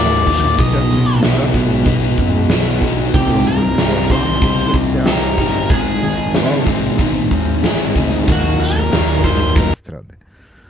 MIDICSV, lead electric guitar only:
0, 0, Header, 1, 2, 480
1, 0, Start_track
1, 0, Key_signature, -3, "minor"
1, 0, Tempo, 641026
1, 437, Time_signature, 4, 2, 24, 8
1, 7293, End_track
2, 0, Start_track
2, 0, Title_t, "Lead electric guitar"
2, 0, Program_c, 0, 29
2, 0, Note_on_c, 0, 74, 93
2, 444, Note_off_c, 0, 74, 0
2, 447, Note_on_c, 0, 75, 100
2, 891, Note_off_c, 0, 75, 0
2, 2353, Note_on_c, 0, 67, 74
2, 2598, Note_on_c, 0, 70, 83
2, 2601, Note_off_c, 0, 67, 0
2, 3076, Note_off_c, 0, 70, 0
2, 3079, Note_on_c, 0, 72, 93
2, 3527, Note_off_c, 0, 72, 0
2, 3796, Note_on_c, 0, 70, 105
2, 4268, Note_on_c, 0, 68, 95
2, 4291, Note_off_c, 0, 70, 0
2, 4722, Note_off_c, 0, 68, 0
2, 6229, Note_on_c, 0, 66, 93
2, 6438, Note_off_c, 0, 66, 0
2, 6464, Note_on_c, 0, 70, 85
2, 6915, Note_off_c, 0, 70, 0
2, 6918, Note_on_c, 0, 72, 101
2, 7158, Note_off_c, 0, 72, 0
2, 7161, Note_on_c, 0, 70, 94
2, 7293, Note_off_c, 0, 70, 0
2, 7293, End_track
0, 0, End_of_file